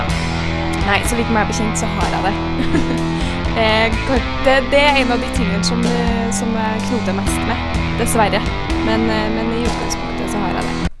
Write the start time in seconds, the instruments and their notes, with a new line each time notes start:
0.08 fingered electric bass E1, distorted electric guitar E2 E3, kick, crash
0.81 fingered electric bass G1, distorted electric guitar G2 G3, kick
1.04 fingered electric bass E1, distorted electric guitar E2 E3, kick, crash
2.01 kick, snare, crash
2.76 snare
2.97 crash
3.20 fingered electric bass F1, distorted electric guitar F2 F3, kick
3.45 fingered electric bass E1, distorted electric guitar E2 E3, kick
3.92 fingered electric bass A1, distorted electric guitar A2 A3, kick, crash
4.16 fingered electric bass C2, distorted electric guitar C3 C4, kick
4.88 crash
5.35 fingered electric bass F1, distorted electric guitar F2 F3, kick
5.83 snare, crash
6.07 fingered electric bass G1, distorted electric guitar G2 G3, kick
6.79 crash
7.27 fingered electric bass E1, distorted electric guitar E2 E3, kick
7.74 fingered electric bass E1, distorted electric guitar E2 E3, kick, crash
8.46 fingered electric bass G1, distorted electric guitar G2 G3, kick
8.69 fingered electric bass E1, distorted electric guitar E2 E3, kick, crash
9.65 kick, snare, crash
10.61 crash
10.83 distorted electric guitar F2 F3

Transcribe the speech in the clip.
det. Nei, så vidt meg bekjent, så har jeg det. eh, det. Det er en av de tingene som, eh, som jeg knoter mest med, dessverre. Men, eh, men i utgangspunktet så har jeg det.